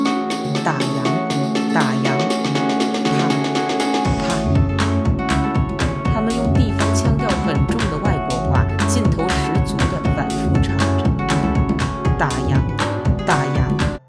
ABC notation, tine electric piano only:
X:1
M:4/4
L:1/8
Q:"Swing 16ths" 1/4=120
K:F#m
V:1 name="Tine electric piano"
[A,CEG]3 [A,CEG] [A,CEG]3 [A,CEG] | [A,CEG]2 [A,CEG]2 [A,CEG] [A,CEG] [A,CEG] [A,CEG] | [A,CEG]3 [A,CEG]4- [A,CEG] | [A,CEG]3 [A,CEG]4- [A,CEG] |
[A,CEG]3 [A,CEG]4- [A,CEG] | [A,CEG]3 [A,CEG]2 [A,CEG]3 | [B,DFG]3 [B,DFG]4- [B,DFG] |]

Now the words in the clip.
打烊，打烊，啪，啪。他们用地方腔调很重的外国话，劲头十足的反复唱着：“打烊，打烊，